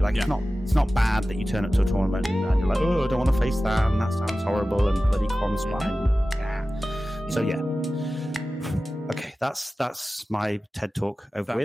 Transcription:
Already playing: F#1 F#3 G#3 A#3 F4 G#4
0.21 finger snap, closed hi-hat
0.71 F#1, kick, closed hi-hat
0.89 closed hi-hat
0.97 kick
1.05 closed hi-hat
1.23 closed hi-hat
1.72 F#1 F#3 A#3 F4 A#4, kick, closed hi-hat
2.24 F#2 A#4, finger snap, closed hi-hat
2.50 F#1, kick
2.67 G#4
2.75 C5, closed hi-hat
3.23 F1 F3 A3 E4 G4, kick, closed hi-hat
3.27 E4 G4
3.77 F2 D5, kick, closed hi-hat
4.28 E5, finger snap, closed hi-hat
4.53 C2
4.79 F1 D5, kick, closed hi-hat
4.96 closed hi-hat
5.04 F1, kick
5.13 closed hi-hat
5.29 D3 C5, closed hi-hat
5.80 E5, closed hi-hat
6.06 F1, kick
6.31 finger snap, closed hi-hat
6.82 D#5, closed hi-hat
7.29 C#3 D#3 B3 D#4 A#4, closed hi-hat
7.34 C#4 A#4
7.84 closed hi-hat
8.34 finger snap, closed hi-hat
8.85 closed hi-hat
9.12 finger snap

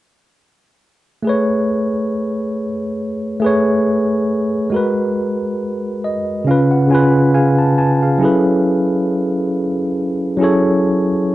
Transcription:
1.22 A3 G#4
1.27 B4 C#5
3.40 A3 G#4
3.44 B4 C#5
4.70 G#3 F#4
4.74 A#4 B4
6.04 D#5
6.44 C#3 C#4 F5
6.49 F4 B4
6.71 F#5
6.87 C#3 C#4 G#5
6.92 F4 B4
7.34 G#4 F5 G#5
7.59 A5
7.78 B4 G#5 A5
8.03 G#4 F5
8.18 F#3 C#4 E4
8.23 G#4 A4 B4
10.37 F#3 C#4 E4
10.41 G#4 A4 C#5

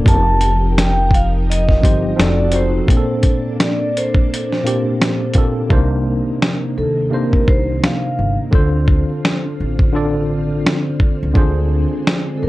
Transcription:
0.04 F1 F3 C4 D#4 G4 A#4, kick, closed hi-hat
0.08 A5
0.41 closed hi-hat
0.78 G5, finger snap, snare, closed hi-hat
1.11 F5, kick, closed hi-hat
1.50 D#5, closed hi-hat
1.69 kick, snare
1.81 G1 F3 C4 D#4 G4 C5, kick, closed hi-hat
2.16 F1 F3 C4 D#4 F#4 A4, finger snap, snare
2.21 D5, closed hi-hat
2.51 F3 C4 D#4 F#4 C5, closed hi-hat
2.56 C5
2.86 A#2 A#3 C4 D4 G#4 A4, kick
2.90 closed hi-hat
2.97 A4
3.23 kick, closed hi-hat
3.60 D5, finger snap, snare, closed hi-hat
3.97 C5, closed hi-hat
4.15 kick
4.34 closed hi-hat
4.53 snare
4.63 A#2 A#3 C4 D4 G4, closed hi-hat
5.02 finger snap, snare, closed hi-hat
5.34 A#2 A#3 C4 D4, kick, closed hi-hat
5.38 A4
5.69 C2 C3 D#3 A#3 D4 D#4 C5, kick
6.42 finger snap, snare
6.78 D#2 A4
7.10 C3 A#3 D4 D#4 A#4
7.14 C5
7.33 kick
7.48 C2 C5, kick
7.84 F5, finger snap, snare
8.19 G1
8.51 D2 D3 C4 D4 F4 A4, kick
8.55 C5
8.88 kick
9.25 finger snap, snare
9.60 A1
9.79 kick
9.92 D3 D4 F4 A4 D5
10.66 finger snap, snare
11.00 kick
11.23 C#2
11.34 D2 D3 G#3 D4 F4 G#4 C5, kick
12.07 finger snap, snare
12.38 A4
12.43 F2 A#4

